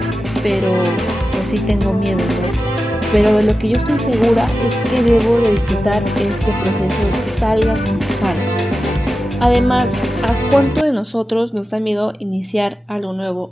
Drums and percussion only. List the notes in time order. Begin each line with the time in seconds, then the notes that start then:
0.00 snare
0.12 closed hi-hat
0.24 snare
0.35 snare, closed hi-hat
0.48 snare
0.85 closed hi-hat
0.97 snare
1.08 snare, closed hi-hat
1.21 kick
1.33 snare, closed hi-hat
1.56 closed hi-hat
1.70 kick
1.81 kick, closed hi-hat
2.06 closed hi-hat
2.18 snare
2.29 snare, closed hi-hat
2.43 snare
2.53 kick, closed hi-hat
2.78 closed hi-hat
3.02 snare, open hi-hat
3.15 kick
3.25 snare, closed hi-hat
3.39 snare
3.49 kick, closed hi-hat
3.74 kick, closed hi-hat
3.87 snare
3.99 closed hi-hat
4.11 snare
4.22 snare, closed hi-hat
4.36 snare
4.47 kick, closed hi-hat
4.71 closed hi-hat
4.84 snare
4.95 snare, closed hi-hat
5.08 kick
5.19 snare, closed hi-hat
5.44 closed hi-hat
5.57 kick
5.68 kick, closed hi-hat
5.92 closed hi-hat
6.05 snare
6.16 snare, closed hi-hat
6.29 snare
6.41 kick, closed hi-hat
6.65 closed hi-hat
6.90 snare, open hi-hat
7.02 kick
7.13 snare, closed hi-hat
7.26 snare
7.37 kick, closed hi-hat
7.61 kick, closed hi-hat
7.74 snare
7.86 closed hi-hat
8.00 snare
8.09 snare, closed hi-hat
8.23 snare
8.59 closed hi-hat
8.71 snare
8.83 snare, closed hi-hat
8.96 kick
9.07 snare, closed hi-hat
9.31 closed hi-hat
9.44 kick
9.55 kick, closed hi-hat
9.79 closed hi-hat
9.93 snare
10.03 snare, closed hi-hat
10.16 snare
10.27 kick, closed hi-hat
10.51 closed hi-hat
10.76 snare, open hi-hat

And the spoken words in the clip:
pero pues sí tengo miedo, ¿no? Pero de lo que yo estoy segura es que debo de disfrutar este proceso salga como salga. Además, ¿a cuánto de nosotros nos da miedo iniciar algo nuevo?